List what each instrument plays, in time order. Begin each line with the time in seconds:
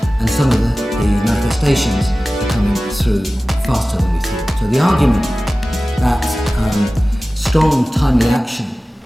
0.02 sub bass B1, soft synth lead A5, kick, closed hi-hat, cabasa
0.27 analog polysynth D4 F#4 A4 B4 C#5, finger snap, open hi-hat, cabasa
0.42 sub bass B1, closed hi-hat, cabasa
0.52 kick, clap, closed hi-hat, cabasa
0.76 analog polysynth D4 F#4 A4 B4 D5, open hi-hat, cabasa
0.92 sub bass F#1, closed hi-hat, high conga, cabasa
1.02 soft synth lead G#5, kick, closed hi-hat, cabasa
1.17 high conga, cabasa
1.26 sub bass B1, open hi-hat, low conga, cabasa
1.42 closed hi-hat, cabasa
1.51 soft synth lead F#5, kick, clap, closed hi-hat, cabasa
1.65 sub bass B1, analog polysynth D4 F#4 A4 B4 E5, finger snap, high conga
1.76 soft synth lead F#5, open hi-hat, low conga, cabasa
1.91 closed hi-hat, cabasa
2.01 sub bass B1, kick, closed hi-hat, cabasa
2.25 analog polysynth D4 F#4 A4 B4 D5, finger snap, open hi-hat, cabasa
2.41 sub bass B1, closed hi-hat, cabasa
2.50 kick, clap, closed hi-hat, cabasa
2.75 analog polysynth D4 F#4 A4 B4 C#5, open hi-hat, low conga, cabasa
2.90 sub bass F#1, closed hi-hat, high conga, cabasa
3.00 kick, closed hi-hat, cabasa
3.15 high conga, cabasa
3.25 sub bass B1, open hi-hat, cabasa
3.40 closed hi-hat, cabasa
3.50 soft synth lead E5, kick, clap, closed hi-hat, cabasa
3.64 sub bass B1, finger snap, high conga
3.74 open hi-hat, cabasa
3.89 closed hi-hat, cabasa
3.99 sub bass F#1, soft synth lead A5, kick, closed hi-hat, cabasa
4.24 analog polysynth E4 F#4 G#4 A4 C#5, finger snap, open hi-hat, cabasa
4.39 sub bass F#1, closed hi-hat, cabasa
4.49 kick, clap, closed hi-hat, cabasa
4.73 analog polysynth E4 F#4 G#4 A4 D#5, open hi-hat, cabasa
4.88 sub bass C#2, closed hi-hat, high conga, cabasa
4.98 soft synth lead G#5, kick, closed hi-hat, cabasa
5.13 high conga, cabasa
5.23 sub bass F#1, open hi-hat, low conga, cabasa
5.38 closed hi-hat, cabasa
5.48 soft synth lead F#5, kick, clap, closed hi-hat, cabasa
5.62 sub bass C#2, analog polysynth E4 G#4 B4 D#5 E5, finger snap, high conga
5.73 soft synth lead F#5, open hi-hat, low conga, cabasa
5.88 closed hi-hat, cabasa
5.98 sub bass C#2, kick, closed hi-hat, cabasa
6.22 analog polysynth D#4 E4 G#4 B4 D#5, finger snap, open hi-hat, cabasa
6.37 sub bass C#2, closed hi-hat, cabasa
6.47 kick, clap, closed hi-hat, cabasa
6.71 analog polysynth D#4 E4 G#4 B4 C#5, open hi-hat, low conga, cabasa
6.87 sub bass G#1, closed hi-hat, high conga, cabasa
6.97 kick, closed hi-hat, cabasa
7.12 high conga, cabasa
7.22 sub bass G#1, open hi-hat, cabasa
7.36 closed hi-hat, cabasa
7.46 kick, clap, closed hi-hat, cabasa
7.61 sub bass B1, finger snap, high conga
7.71 open hi-hat, cabasa
7.86 closed hi-hat, cabasa
7.96 sub bass B1, kick, closed hi-hat, cabasa
8.20 analog polysynth D4 F#4 A4 B4 C#5, soft synth lead F#5, finger snap, open hi-hat, cabasa